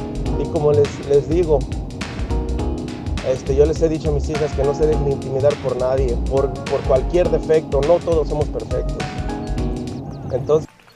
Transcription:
Already playing: A#3 C#4 D#4 G#4
0.15 F#1, closed hi-hat
0.25 G#1 B3 D#4 F#4 G#4, kick, closed hi-hat
0.33 A#4
0.45 closed hi-hat
0.56 G#2, closed hi-hat
0.73 G#2, closed hi-hat
0.85 snare, clap, closed hi-hat
1.03 closed hi-hat
1.14 G#1, closed hi-hat
1.32 G#1, kick, closed hi-hat
1.42 G#1, closed hi-hat
1.61 closed hi-hat
1.72 kick, closed hi-hat
1.90 closed hi-hat
2.01 snare, clap, closed hi-hat
2.19 F#1, kick, closed hi-hat
2.29 A#1 B3 D#4 F#4 A#4, kick, closed hi-hat
2.48 B1, closed hi-hat
2.58 C#2 B3 D#4 F4 G#4, kick, closed hi-hat
2.78 closed hi-hat
2.88 snare, closed hi-hat
3.06 D#2, kick, closed hi-hat
3.17 snare, clap, closed hi-hat
3.36 closed hi-hat
3.46 C#2, kick, closed hi-hat
3.65 closed hi-hat
3.76 kick, closed hi-hat
3.95 closed hi-hat
4.05 C#2, kick, closed hi-hat
4.24 closed hi-hat
4.34 C#2 F5, snare, clap, closed hi-hat
4.52 C#2, kick, closed hi-hat
4.62 B3 D#4 F4 G#4 G#5, closed hi-hat
4.81 G#1, closed hi-hat
4.92 A#1 A#3 C#4 F4 G#4, kick, closed hi-hat
5.11 closed hi-hat
5.22 A#2, closed hi-hat
5.40 A#2, closed hi-hat
5.50 snare, clap, closed hi-hat
5.69 closed hi-hat
5.80 A#1, closed hi-hat
5.98 A#1, kick, closed hi-hat
6.08 A#1, closed hi-hat
6.26 closed hi-hat
6.37 F5, kick, closed hi-hat
6.55 C#5, closed hi-hat
6.66 A#4, snare, clap, closed hi-hat
6.84 G#1 G#4, kick, closed hi-hat
6.96 F#1 G#4, kick, closed hi-hat
7.14 F1 F4, closed hi-hat
7.24 F#1 A#3 C#4 D#4 G#4, kick, closed hi-hat
7.43 closed hi-hat
7.54 closed hi-hat
7.72 G#1, kick, closed hi-hat
7.83 snare, clap, closed hi-hat
8.01 closed hi-hat
8.12 F#1, kick, closed hi-hat
8.30 closed hi-hat
8.41 kick, closed hi-hat
8.60 closed hi-hat
8.71 F#1 D#5, kick, closed hi-hat
8.89 closed hi-hat
9.00 F#1 F#5, snare, clap, closed hi-hat
9.18 F#1, kick, closed hi-hat
9.28 A#3 C#4 D#4 G#4 G#5, closed hi-hat
9.47 F#1, closed hi-hat
9.57 G#1 A#3 B3 D#4 F#4, kick, closed hi-hat
9.76 closed hi-hat
9.87 G#2, closed hi-hat

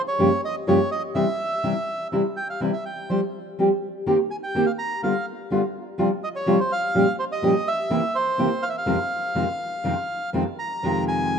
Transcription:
0.08 C#5
0.18 G2 C#3 F3 A#3 F4 G4
0.45 D#5
0.67 G2 C#3 F3 A#3 F4 G4 C#5
0.92 D#5
1.15 C3 E3 G3 C4 E4 E5
1.64 C3 E3 G3 C4 E4
2.12 C3 E3 G3 C4 E4
2.37 G5
2.50 F5
2.60 C3 E3 G3 C4 E4
2.73 E5
2.85 G5
3.10 F3 G3 C4 G4 C5
3.59 F3 G3 C4 G4
4.06 D#3 A#3 C4 G4
4.31 G#5
4.43 G5
4.55 D#3 A#3 C4 G4
4.66 F5
4.79 A#5
5.03 D3 G3 B3 F4 F5
5.51 D3 G3 B3 F4
5.98 C3 F3 G3 C4 F4
6.24 D#5
6.36 C#5
6.46 C3 F3 G3 C4 F4
6.60 C5
6.72 F5
6.94 A#2 F3 G3 C#4 G4
7.19 C5
7.32 D#5
7.42 A#2 F3 G3 C#4 G4
7.68 E5
7.90 C3 E3 A#3 C4 E4
8.15 C5
8.38 C3 E3 A#3 C4 E4
8.62 F5
8.69 E5
8.78 F5
8.86 F2 C3 D#3 G#3 C4 F4
9.35 F2 C3 D#3 G#3 C4 F4
9.84 F2 C3 D#3 G#3 C4 F4
10.33 F2 C3 D#3 G#3 C4 F4
10.59 A#5
10.83 F2 C3 D#3 G#3 C4 F4
11.08 G#5

